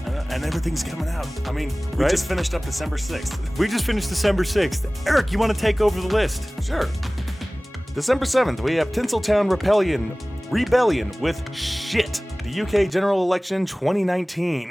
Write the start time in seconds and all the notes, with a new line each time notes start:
Already playing: C#3 B3 C#4 G#4 C#5 E5
0.07 C#2 G#4, kick, shaker
0.20 closed hi-hat
0.30 C#2 E2, open hi-hat, shaker
0.43 C#2, closed hi-hat, shaker
0.53 kick, clap, shaker
0.67 C#2, shaker
0.77 C#2, open hi-hat, shaker
0.90 closed hi-hat, shaker
1.00 C#2, kick, shaker
1.13 C#2, shaker
1.23 C#3, open hi-hat, shaker
1.36 C#2 G#4, closed hi-hat, shaker
1.46 C#2 G#4, kick, clap, shaker
1.60 closed hi-hat, shaker
1.70 C#2 E2, open hi-hat, shaker
1.83 C#2, closed hi-hat, shaker
1.93 C#2, kick, shaker
2.06 C#2, closed hi-hat
2.15 C#2, open hi-hat, shaker
2.29 C#2, closed hi-hat, shaker
2.39 C#2, kick, clap, shaker
2.53 C#2, clap, shaker
2.63 C#2 C#3, open hi-hat, shaker
2.76 C#2, closed hi-hat, shaker
2.85 kick, shaker
2.99 closed hi-hat, shaker
3.09 E2, open hi-hat, shaker
3.22 B1 C#2, closed hi-hat, shaker
3.32 kick, clap, open hi-hat, shaker
3.45 C#2, closed hi-hat, shaker
3.55 C#2, open hi-hat, shaker
3.69 closed hi-hat, shaker
3.79 C#2, kick, shaker
3.92 C#2, closed hi-hat
4.02 C#2 C#3, open hi-hat, shaker
4.15 C#2, closed hi-hat, shaker
4.25 kick, clap, shaker
4.39 shaker
4.48 C#2 E2, open hi-hat, shaker
4.62 C#2, closed hi-hat, shaker
4.71 kick, shaker
4.84 C#2, shaker
4.95 C#2, open hi-hat, shaker
5.08 C#2, closed hi-hat, shaker
5.18 C#2, kick, clap, shaker
5.32 C#2, closed hi-hat, shaker
5.42 C#2 C#3, open hi-hat, shaker
5.55 C#2, closed hi-hat, shaker
5.65 C#2, kick, shaker
5.78 closed hi-hat, shaker
5.88 C#2 E2, open hi-hat, shaker
6.01 C#2, closed hi-hat, shaker
6.11 kick, clap, shaker
6.24 C#2, clap, closed hi-hat, shaker
6.34 C#2, open hi-hat, shaker
6.48 closed hi-hat, shaker
6.58 C#2, kick, shaker
6.71 C#2, shaker
6.81 C#2, snare, open hi-hat, shaker
6.94 E2, closed hi-hat, shaker
7.04 G#2, snare, clap, open hi-hat, shaker
7.17 B2, snare, closed hi-hat, shaker
7.28 C#2, snare, open hi-hat, shaker
7.41 E2, snare, closed hi-hat, shaker
7.51 C#2 C#3 B3 C#4 E4
7.64 closed hi-hat
7.74 E2, finger snap
7.80 G#4
7.88 C#2, closed hi-hat
8.11 C#2
8.19 C#2 E5
8.34 closed hi-hat
8.44 C#2
8.57 C#2, closed hi-hat
8.67 C#3, finger snap
8.81 C#2 G#4, closed hi-hat
8.91 C#2 G#4
9.04 finger snap, closed hi-hat
9.14 E2
9.27 C#2, closed hi-hat
9.50 C#2, closed hi-hat
9.60 C#2, finger snap
9.74 closed hi-hat
9.84 C#2
9.97 C#2
10.07 C#3
10.20 C#2, closed hi-hat
10.30 C#2
10.43 closed hi-hat
10.53 E2
10.67 C#2, finger snap, closed hi-hat
10.90 C#2, closed hi-hat
11.00 C#2
11.13 closed hi-hat
11.23 C#2
11.36 C#2, closed hi-hat
11.46 C#3, finger snap
11.60 C#2, closed hi-hat
11.70 C#2
11.93 E2
12.06 C#2, closed hi-hat
12.29 C#2, closed hi-hat
12.39 C#2, finger snap
12.53 closed hi-hat
12.63 C#2
12.76 C#2, finger snap, closed hi-hat
12.86 C#3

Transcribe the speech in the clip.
And everything's coming out. I mean, we Right? just finished up December 6th. We just finished December 6th. Eric, you want to take over the list? sure. December 7th, we have Tinseltown Rebellion, Rebellion with Shit, the UK general election 2019.